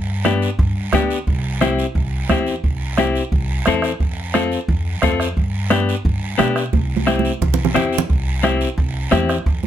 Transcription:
Already playing: upright bass G2
0.25 clean electric guitar B3 D4 G4, bombo rim, high conga, short guiro
0.42 short guiro
0.59 upright bass G2, bombo low, long guiro
0.93 upright bass D2, clean electric guitar B3 D4 G4, bombo low, bombo rim, high conga, short guiro
1.11 short guiro
1.27 upright bass C2, bombo low, long guiro
1.61 clean electric guitar C4 E4 G4, bombo rim, high conga, short guiro
1.79 short guiro
1.95 upright bass C2, bombo low, long guiro
2.29 upright bass E2, clean electric guitar C4 E4 G4, bombo low, bombo rim, high conga, short guiro
2.47 short guiro
2.64 upright bass C2, bombo low, long guiro
2.98 clean electric guitar C4 E4 G4, bombo rim, high conga, short guiro
3.16 short guiro
3.32 upright bass C2, bombo low, long guiro
3.66 upright bass E2, clean electric guitar C4 E4 A4, bombo rim, high conga, short guiro
3.82 bombo rim, short guiro
4.00 upright bass F2, bombo low, long guiro
4.34 clean electric guitar C4 F4 A4, bombo rim, high conga, short guiro
4.52 short guiro
4.68 upright bass F2, bombo low, long guiro
5.02 upright bass F2, clean electric guitar C4 F4 A4, bombo low, bombo rim, high conga, short guiro
5.20 bombo rim, short guiro
5.37 upright bass G2, bombo low, long guiro
5.70 clean electric guitar B3 D4 G4, bombo rim, high conga, short guiro
5.89 short guiro
6.05 upright bass G2, bombo low, long guiro
6.38 upright bass B2, clean electric guitar B3 D4 G4, bombo rim, high conga, short guiro
6.56 bombo rim, short guiro
6.73 upright bass C2, bombo low, high conga, long guiro
6.97 high conga
7.07 clean electric guitar C4 E4 G4, bombo rim, high conga, short guiro
7.19 high conga
7.25 short guiro
7.41 upright bass C2, bombo low, low conga, long guiro
7.54 low conga
7.65 low conga
7.74 upright bass E2, clean electric guitar C4 E4 G4, bombo rim, low conga, short guiro
7.93 short guiro
7.98 low conga
8.09 upright bass C2, bombo low, long guiro
8.43 clean electric guitar C4 E4 G4, bombo rim, high conga, short guiro
8.61 short guiro
8.78 upright bass C2, bombo low, long guiro
9.11 upright bass E2, clean electric guitar C4 E4 G4, bombo rim, high conga, short guiro
9.29 bombo rim, short guiro
9.46 upright bass F2, bombo low, long guiro
9.63 high conga

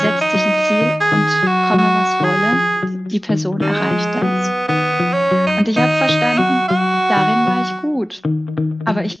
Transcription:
Already playing: tenor saxophone C#4
0.04 clean electric guitar F3
0.21 tenor saxophone D#4
0.35 clean electric guitar F#3
0.81 clean electric guitar D#3
1.01 tenor saxophone G#4
1.12 clean electric guitar D#3
1.43 clean electric guitar F#3, tenor saxophone F#4
1.74 clean electric guitar F#3
1.78 tenor saxophone F#4
2.20 clean electric guitar D#3, tenor saxophone G#4
2.53 clean electric guitar F3
2.83 clean electric guitar F#3
3.29 clean electric guitar D#3
3.60 clean electric guitar D#3, tenor saxophone G#3
3.91 clean electric guitar F3
4.22 clean electric guitar F#3, tenor saxophone B3
4.68 clean electric guitar D#3, tenor saxophone B3
5.00 clean electric guitar F3
5.13 tenor saxophone C#4
5.31 clean electric guitar F#3
5.47 tenor saxophone D#4
5.76 clean electric guitar D#3, tenor saxophone D#4
6.09 clean electric guitar D#3
6.38 clean electric guitar F#3, tenor saxophone F#4
6.68 clean electric guitar F#3, tenor saxophone F#4
7.17 clean electric guitar D#3
7.47 clean electric guitar F#3
8.25 clean electric guitar D#3
8.57 clean electric guitar D#3
8.88 clean electric guitar F3

